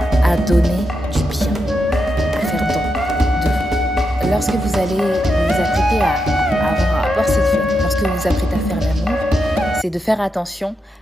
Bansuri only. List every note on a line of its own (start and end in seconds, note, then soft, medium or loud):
0.00 0.90 D#5 medium
1.67 1.93 C#5 medium
1.91 2.45 D#5 medium
2.44 2.95 F#5 loud
2.95 4.70 F#5 loud
4.99 5.26 C#5 medium
5.24 5.30 F#5 loud
5.29 5.51 D#5 loud
5.50 5.78 F#5 loud
5.76 6.01 G#5 loud
6.02 6.25 F#5 medium
6.26 6.53 F#5 loud
6.51 7.05 D#5 loud
7.04 8.56 C#5 loud
9.06 9.34 C#5 loud
9.06 9.11 D#5 medium
9.32 9.59 D#5 loud
9.57 9.63 G#5 loud
9.62 9.82 F#5 loud